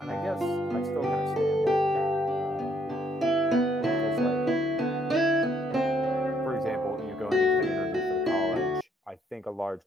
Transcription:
steel-string acoustic guitar
Already playing: D3 D4
0.09 G2
0.41 F4
0.70 B3
1.02 D3 G4
1.36 A4
1.67 G4
1.95 G2
2.27 D4
2.59 B3
2.89 D3 G4
3.21 E4
3.51 B3
3.82 D2 D3 F#3 A3 E4
4.18 B3
4.47 E4
4.78 D3 B3
5.10 E4
5.43 B3
5.70 D2 C4
6.03 F#3
6.65 D3
6.98 A3
7.31 F#4
7.59 D2 E4
7.94 F#4
8.26 E4
8.52 D3 F#4

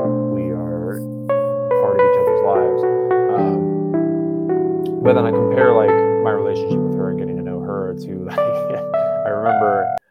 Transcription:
reed electric piano
Already playing: C5
0.04 B2 A3 D4
1.29 C#5
1.71 B4
1.99 B4
2.27 A4
2.55 F#4
2.83 F#4
3.11 F#4
3.38 E3 G3 D4 G4
3.94 E4
4.49 F#4
5.04 A2 G3 C#4 A4
5.33 B4
5.61 A4
5.88 A4
6.70 D3 F#3 B3
8.38 D5
8.94 E5
9.46 F5 F#5

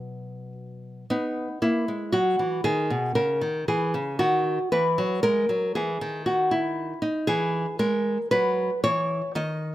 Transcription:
nylon-string guitar
Already playing: B2 F#3 D#4 F#4 B4
1.10 B3 D#4
1.62 A#3 E4
1.88 G#3
2.12 F#3 F#4
2.39 E3
2.64 D#3 G#4
2.90 B2
3.15 C#3 A#4
3.41 D#3
3.68 E3 G#4
3.94 C#3
4.19 D#3 F#4
4.72 E3 B4
4.98 F#3
5.23 G#3 A#4
5.49 F#3
5.75 E3 G#4
6.01 D#3
6.26 F#4
6.51 E4
7.02 D#4
7.27 E3 G#4
7.79 G#3 A#4
8.31 F#3 B4
8.84 E3 C#5
9.35 D#3 D#5

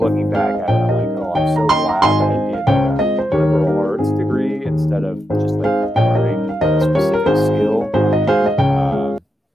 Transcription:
upright piano
0.01 G#1 G#2 D#4 G#4 C5
0.34 G#3 C4 D#4 G#4 C5 F5
0.54 D#5
0.68 A#1 A#2 C#5 D#5 G5
0.89 G4 A#4 D#5
1.01 G3 C#4 D#4
1.21 F5
1.34 D#2 D#3 C#5 D#5 G5
1.56 A#5
1.69 A#3 C#4 D#4 D#5 G5 C6
1.89 A#5
2.02 G#1 G#2 D#5 G#5 C6
2.21 C5 D#5 G#5
2.34 G#3 C4 D#4
2.53 F5
2.67 C#2 C#3 C5 C#5 G5
2.86 F5
2.99 G#3 C4 F4 D#5
3.18 C5
3.32 D#2 D#3 G4 A#4 C#5
3.66 G3 A#3 D#4 G4 A#4
3.85 G4
3.98 G#1 G#2 C4 D#4 G#4
4.31 G#3 C4 D#4
4.65 D#2 D#3
4.97 G#3 C4 D#4
5.30 G#1 G#2 D#4 G#4 C5
5.63 G#3 C4 D#4 G#4 C5 F5
5.83 D#5
5.96 A#1 A#2 C#5 D#5 G5
6.15 G4 A#4 D#5
6.29 G3 C#4 D#4
6.49 F5
6.61 D#2 D#3 A#4 C5 D#5
6.81 C5
6.95 G3 C#4 F4 G4 A#4 C#5
7.13 A#4
7.26 G#1 G#2 D#4 G#4 C5
7.60 G#3 C4 D#4
7.81 C#5
7.93 G#1 G#2 F#4 G#4 C5
8.13 D#5
8.27 G#3 D#4 F#4 G#4 C5 F5
8.46 D#5
8.58 C#2 C#3 C#5 G5
8.92 G#3 C#4 F4 G#4 C#5 F5

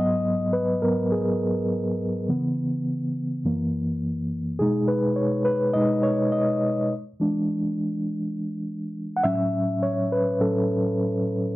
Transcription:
reed electric piano
Already playing: G#2 F#3 B3 D#5
0.53 B4
0.82 G#2 F#3 B3 A#4
1.12 G#4
2.29 C#3 E3 B3
3.44 F#2 E3 A#3
4.59 B2 G#3 D#4 G#4
4.88 B4
5.16 C#5
5.45 B4
5.74 B2 G#3 D#4 D#5
6.03 C#5
6.32 D#5
7.20 E3 G#3 D4
9.17 F#5
9.24 A2 F#3 C#4 E5
9.83 C#5
10.12 B4
10.40 A2 F#3 C#4 A4

